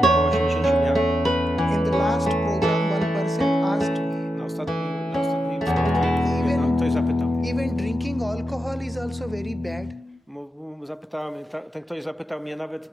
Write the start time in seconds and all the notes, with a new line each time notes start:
0.03 E2 C#5
0.33 A3
0.64 C#4
0.95 A3
1.25 B4
1.58 E3
1.93 C#4
2.26 A3
2.62 E3 A4
3.01 A3
3.40 C#4
3.81 A3
4.67 E3
5.14 C#4
5.61 A3
5.67 E2
5.76 B2
5.85 G#3
5.95 B3
6.03 E4